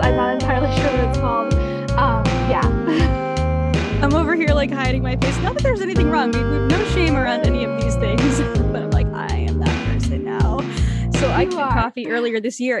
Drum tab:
HH |x-x-x-x-x-x-x-x-|x-x-x-x-x-x-x-x-|x-x-x-x-x-x-x-x-|x-xxx-x-x-x-x-x-|
SD |----o-------o---|----o-------o---|----o-------o---|----o----o--o---|
BD |o-------o-----o-|o-------o-------|o-------o-----o-|o-------o-o-----|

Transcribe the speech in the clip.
I'm not entirely sure what it's called. Um, yeah. I'm over here like hiding my face. Not that there's anything wrong. We we've no shame around any of these things, but I'm like, I am that person now. So you I quit are. coffee earlier this year.